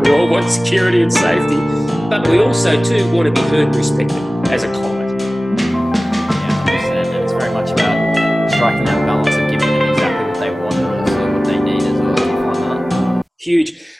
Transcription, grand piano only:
\new Staff \with { instrumentName = "Grand piano" } { \time 6/8 \key g \dorian \tempo 4. = 54 << { bes,4. r4. | bes,4. r4. | c4. r16 <e'' c'''>16 g''16 d'''16 <g'' c''' e'''>16 <e'' c'''>16~ | <e'' c'''>16 r4 r16 a,4. |
d4. r4. | d4. r4. | } \\ { <bes f' d'' a''>4 r8 <bes f' a' d''>4 r8 | <bes f' g' d''>4 r8 <bes f' g' e''>4 r8 | <c' e' g' d'' e''>4 r2 | <c' f' a' e''>4 r8 <bes cis' g' a' e''>4 r8 |
<c' f' a' d''>4 r8 <c' f' a' e'' f''>4 r8 | <b f' g' c'' d''>4 r8 <b f' g' f''>4 r8 | } >> }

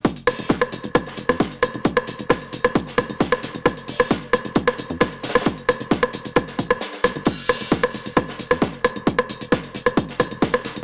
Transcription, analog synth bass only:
\new Staff \with { instrumentName = "Analog synth bass" } { \clef bass \time 4/4 \key f \minor \tempo 4 = 133 r8 f,,16 f,,16 r8 f,,16 f,,16 r8 f,,16 f,16 r8 f,,16 f,,16 | r8 f,,16 f,,16 r8 f,,16 f,,16 r8 f,,16 f,,16 r8 f,,16 f,,16 | r8 f,,16 f,,16 r8 f,,16 f,,16 r8 f,,16 f,16 r8 f,,16 f,,16 | r8 f,,16 f,,16 r8 f,,16 f,,16 r8 f,,16 ees,,16 r8 c,16 aes,,16 |
r8 f,,16 f,,16 r8 f,,16 f,,16 r8 f,,16 f,16 r8 f,,16 f,,16 | r8 f,,16 f,,16 r8 f,,16 f,,16 r8 f,,16 f,,16 r8 f,,16 f,,16 | }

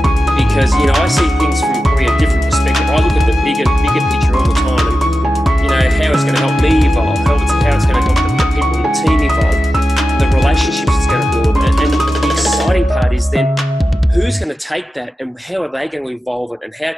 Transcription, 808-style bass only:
\new Staff \with { instrumentName = "808-style bass" } { \clef bass \time 4/4 \key cis \minor \tempo 4 = 133 cis,8. gis,8 cis,8 e,8 cis16 cis,4 r8 | cis,8. cis,8. cis,4 cis,4 r8 | cis,8 cis16. cis,16. cis,8 cis,8. cis,4. | cis,8. cis,8. cis4 cis,4 gis,16 cis,16 |
cis,8. gis,8 cis,8 e,8 cis16 cis,4 r8 | cis,8. cis,8. cis,4 cis,16 cis,16 cis,8 r8 | cis,8 cis16. cis,16. cis,8 cis,2~ cis,16 | cis,8. cis,8. cis4 cis,4 gis,16 cis,16 | }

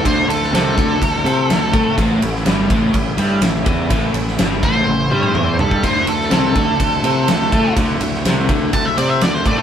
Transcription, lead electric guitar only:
\new Staff \with { instrumentName = "Lead electric guitar" } { \time 4/4 \key d \major \tempo 4 = 124 c''8 a'8 a'2. | r1 | r4. c''2 a'8 | c''8 a'8 a'2. |
r2 a''16 e''16 d''16 e''16 d''16 c''16 d''16 a'16 | }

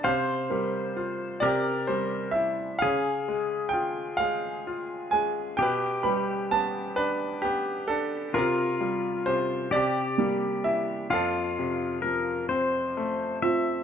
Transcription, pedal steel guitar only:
\new Staff \with { instrumentName = "Pedal steel guitar" } { \time 6/8 \key c \mixolydian \tempo 4. = 43 << { r2. | r2. | r2. | r2. |
r4 bes'8 c''4 e''8 | } \\ { c''4. bes'4 r8 | aes'2. | g'2. | f'4. g'4. |
f'2~ f'8 r8 | } >> }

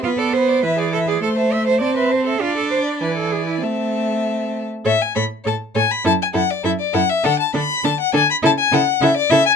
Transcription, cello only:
\new Staff \with { instrumentName = "Cello" } { \time 2/4 \key a \minor \tempo 4 = 101 f'16 a'16 c''8 b'16 gis'16 a'16 gis'16 | a'16 c''16 e''16 c''16 d''16 b'16 c''16 a'16 | f'16 a'16 c''8 b'16 a'16 gis'16 e'16 | c'4. r8 |
\key a \major a,8 a,8 a,8 a,8 | fis,8 fis,8 fis,8 fis,8 | d8 d8 d8 d8 | cis8 cis8 cis8 cis8 | }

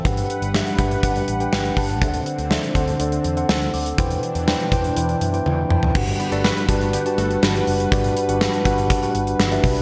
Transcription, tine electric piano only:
<<
  \new Staff \with { instrumentName = "Tine electric piano" } { \time 4/4 \key g \major \tempo 4 = 122 << { <g'' e'''>8 r2. r8 | r2. e'''8 <fis'' d'''>8~ | <fis'' d'''>8 r2 e''8 g''8 a''8 | r1 |
r1 | } \\ { <d' g' b' fis''>8. r16 <d' g' b' e''>16 r16 <d' g' b' fis''>16 r16 <d' g' b' fis''>8 r16 <d' g' b' g''>8 r16 <d' g' b' a''>16 r16 | <d' a' c'' e'' fis''>8. r16 <d' a' c'' e''>16 r16 <d' a' c'' fis''>16 r16 <d' a' c'' d''>8 r16 <d' a' c'' fis''>8 r8. | <e' b' c'' g''>8. r16 <e' b' c'' g''>16 r16 <e' b' c'' g''>16 r16 <e' b' c'' g''>8 r16 <e' b' c'' g''>8 r16 <e' b' c'' g''>16 r16 | <d' fis' g' b' fis''>8 r16 <d' fis' g' b' d''>8 r16 <d' fis' g' b' a''>8 r16 <d' fis' g' b' a''>8. r16 <d' fis' g' b' fis''>8 r16 |
<d' fis' g' b' d''>8 r16 <d' fis' g' b' fis''>8 r16 <d' fis' g' b' fis''>8 r16 <d' fis' g' b' fis''>8. r16 <d' fis' g' b' e''>8 r16 | } >> }
  \new Staff \with { instrumentName = "Tine electric piano" } { \clef bass \time 4/4 \key g \major g,4. r2 r8 | d4. r2 r8 | e4. r2 r8 | g,4. r2 r8 |
g,4. r2 r8 | }
>>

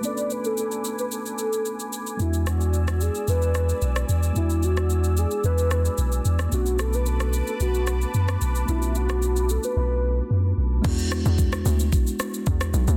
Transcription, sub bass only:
\new Staff \with { instrumentName = "Sub bass" } { \clef bass \time 4/4 \key e \mixolydian \tempo 4 = 111 r1 | e,2 e,4 b,,8 e,8 | e,2 e,4 b,,8 e,8 | b,,2 b,,4 fis,8 b,,8 |
b,,2 b,,4 fis,8 b,,8 | r1 | }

